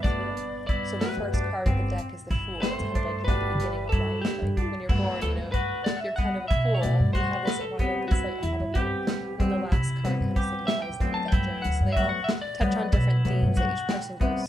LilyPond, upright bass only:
\new Staff \with { instrumentName = "Upright bass" } { \clef bass \time 5/8 \key g \major \tempo 4 = 93 g,,4 g,8 r16 g,8 r16 | g,,8 r8 g,,8. g,8. | g,,4 g,8 r16 g,8 r16 | g,16 r16 d,16 g,8 r8. g16 r16 |
b,8 b,16 g,8 r4 r16 | g,16 r16 e,16 g,8 r8. g16 r16 | c8 c16 g,8 r4 r16 | g,16 r16 d,16 g,8 r8. g16 r16 |
b,8 b,16 g,8 r4 r16 | }